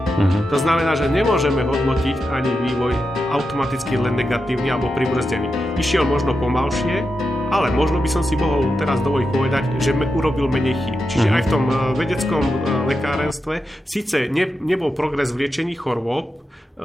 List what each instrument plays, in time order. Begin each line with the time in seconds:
0.06 upright bass F2, nylon-string guitar F3 C4 E4 A4, glass harmonica A4 E5 E6, kick, snare
0.30 upright bass F2, cross-stick, snare
0.54 nylon-string guitar C4 E4 A4, snare
0.78 kick, snare
1.01 upright bass C2, nylon-string guitar C3, kick, cross-stick, snare
1.24 nylon-string guitar C4 E4 A4, snare
1.49 snare
1.73 nylon-string guitar A#3 C#4 G4, kick, snare
1.96 upright bass D#2, nylon-string guitar D#3, glass harmonica C#5 G5 D#6, kick, cross-stick, snare
2.20 upright bass D#2, snare
2.44 nylon-string guitar A#3 C#4 G4, snare
2.67 kick, cross-stick, snare
2.91 upright bass A#1, nylon-string guitar A#2, kick, snare
3.15 nylon-string guitar A#3 C#4 G4, snare
3.39 cross-stick, snare
3.62 kick, snare
3.85 upright bass G#1, nylon-string guitar G#2 F3 C4 D#4, glass harmonica G#4 F5 C6
4.58 nylon-string guitar F3 C4 D#4
4.81 upright bass D#2, nylon-string guitar D#3
5.05 nylon-string guitar F3 C4 D#4
5.53 nylon-string guitar F3 B3 D#4
5.76 upright bass C#2, nylon-string guitar C#3, glass harmonica F4 D#5 B5
6.00 nylon-string guitar F3 B3 D#4
6.72 upright bass G#1, nylon-string guitar G#2 F3 B3 D#4
7.19 nylon-string guitar F3 B3 D#4
7.67 upright bass C2, nylon-string guitar C3 G3 A#3 D#4, glass harmonica D#4 C5 A#5
8.38 nylon-string guitar G3 A#3 D#4
8.62 upright bass G2, nylon-string guitar G2
8.87 nylon-string guitar G3 A#3 D#4
9.33 nylon-string guitar A3 C#4 D#4
9.57 upright bass B1, nylon-string guitar B2, glass harmonica C#5 A5
9.80 nylon-string guitar A3 C#4 D#4
10.52 upright bass F#2, nylon-string guitar F#3 A3 C#4 D#4
10.99 nylon-string guitar A3 C#4 D#4
11.46 upright bass A#1, nylon-string guitar A#2 G#3 C#4 D#4, glass harmonica C5 C#5 G#5, kick, snare
11.70 cross-stick, snare
11.95 snare
12.18 nylon-string guitar G#3 C#4 D#4, kick, snare
12.41 upright bass F2, nylon-string guitar F3, kick, cross-stick, snare
12.65 nylon-string guitar G#3 C#4 D#4, snare
12.89 snare
13.12 nylon-string guitar F#3 C4 E4, kick, snare